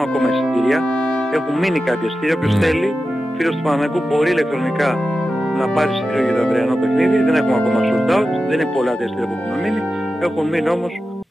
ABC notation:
X:1
M:3/4
L:1/8
Q:1/4=80
K:Fmix
V:1 name="Trumpet"
c G3 A2 | c2 f2 d2 | c2 B d =e2 | [K:Gm] f4 ^f a |
g4- g z |]
V:2 name="Flugelhorn"
=E2 E2 F2 | A2 F A B2 | G =E G2 A2 | [K:Gm] A2 c2 A z |
B4- B z |]
V:3 name="Euphonium"
z6 | C2 A,2 B,2 | G,4 C2 | [K:Gm] A,4 ^F, z |
G, F, G, A, B, G, |]
V:4 name="Tuba" clef=bass
C,3 z F,2 | F, D, C, =E, D, D, | =E,2 C, B,, A,, C, | [K:Gm] C,2 A,, C, D, z |
G,,4- G,, z |]